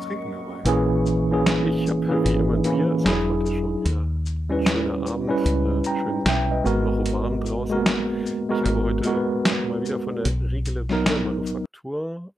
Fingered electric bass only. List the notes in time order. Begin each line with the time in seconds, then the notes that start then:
0.65 A#1
2.25 G#1
3.05 E1
3.85 D#2
5.45 C#2
6.25 B1
6.65 G#1
8.65 G#1
10.25 B1